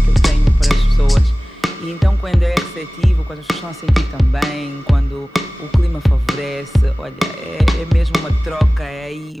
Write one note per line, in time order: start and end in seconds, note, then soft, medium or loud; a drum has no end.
0.00 1.15 D1 medium
0.16 kick loud
0.16 shaker soft
0.24 cross-stick medium
0.24 shaker medium
0.47 kick medium
0.63 shaker medium
0.71 cross-stick loud
1.09 shaker soft
1.17 kick loud
1.64 cross-stick loud
2.02 kick loud
2.34 kick medium
2.57 cross-stick medium
3.03 kick loud
3.50 cross-stick medium
3.88 kick medium
3.96 cross-stick medium
4.20 kick medium
4.42 cross-stick medium
4.89 kick loud
5.36 cross-stick medium
5.74 kick medium
6.05 kick medium
6.29 cross-stick medium
6.75 kick loud
7.21 cross-stick medium
7.60 kick loud
7.68 cross-stick medium
7.91 kick medium
8.15 cross-stick medium
8.30 kick soft
8.61 kick loud